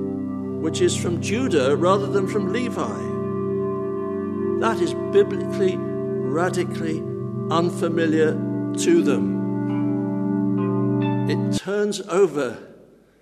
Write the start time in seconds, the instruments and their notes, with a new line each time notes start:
Already playing: ambient pad G2 C3 G3 A3 C4 G4
0.85 ambient pad F4
6.60 ambient pad B2
6.74 ambient pad G3
7.48 ambient pad D4
9.69 clean electric guitar E3
10.58 clean electric guitar F3
11.02 clean electric guitar A5